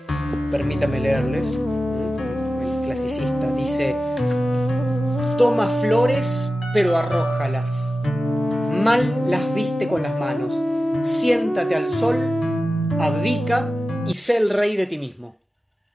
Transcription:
0.09 3.99 D2 soft
0.55 0.66 G3 soft
0.61 1.20 A2 soft
0.61 0.91 F#3 medium
0.90 1.19 A3 medium
1.14 3.17 D3 soft
1.14 1.29 B3 medium
1.28 1.35 C4 medium
1.34 1.46 B3 medium
1.44 1.53 A3 soft
1.51 1.69 B3 medium
1.67 2.19 A3 medium
2.18 3.24 F#3 soft
2.18 2.26 C4 medium
2.25 2.35 B3 medium
2.33 2.96 C4 medium
2.94 3.13 B3 medium
3.11 3.21 D4 medium
3.19 4.23 D3 soft
3.19 3.70 C4 medium
3.68 4.20 D4 medium
4.18 5.17 B2 medium
4.18 4.70 B3 medium
4.69 6.13 F#3 soft
4.69 4.81 C4 medium
4.79 4.97 C4 medium
4.79 4.84 D4 medium
4.96 5.02 B3 soft
5.00 5.18 C4 medium
5.16 7.10 B2 soft
5.16 6.61 D4 medium
6.14 8.09 F#3 medium
6.62 8.22 F#5 medium
6.87 8.59 E5 medium
7.11 8.09 B2 soft
7.11 8.96 D5 medium
8.04 8.50 D3 medium
8.04 8.96 A3 medium
8.51 8.99 D3 soft
9.00 9.95 D3 soft
9.00 9.91 C4 medium
9.89 10.00 E4 medium
9.97 10.93 D3 soft
9.97 10.39 D4 medium
10.38 10.49 F#4 medium
10.47 11.47 E4 medium
10.94 11.97 D3 soft
11.46 11.96 F#4 medium
11.92 12.89 A2 medium
11.92 12.65 E4 medium
12.42 13.88 E3 soft
12.90 14.12 A2 soft
12.90 13.42 D4 medium
13.40 13.91 B3 medium
13.89 14.12 E3 soft
13.89 14.12 C4 medium

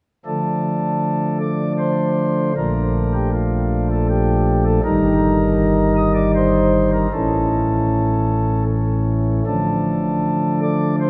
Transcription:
0.25 2.52 D3 medium
0.25 2.52 F3 soft
0.25 2.52 A3 soft
0.25 2.52 D4 soft
0.25 1.38 A4 medium
1.40 1.73 D5 medium
1.79 2.53 C5 medium
2.56 4.80 A#1 medium
2.56 4.80 A#2 medium
2.56 4.80 F3 soft
2.56 4.80 A3 soft
2.56 4.80 D4 soft
2.56 3.12 A#4 medium
3.14 3.30 G4 medium
3.33 3.88 F4 medium
3.92 4.07 A4 medium
4.10 4.64 G4 loud
4.65 4.81 A4 medium
4.83 7.07 G1 medium
4.83 7.07 G2 medium
4.83 7.07 D#3 soft
4.83 7.07 G3 soft
4.83 7.07 D#4 soft
4.83 5.93 A#4 loud
5.97 6.13 D#5 loud
6.15 6.31 D5 loud
6.35 6.91 C5 loud
6.93 7.09 A#4 medium
7.13 9.42 A1 medium
7.13 9.42 A2 soft
7.13 9.42 E3 soft
7.13 9.42 A3 soft
7.13 9.42 C#4 soft
7.13 8.63 A4 medium
9.46 11.09 D3 soft
9.46 11.09 F3 soft
9.46 11.09 A3 soft
9.46 11.09 D4 soft
9.46 10.59 A4 medium
10.62 10.96 D5 medium
11.01 11.09 C5 medium

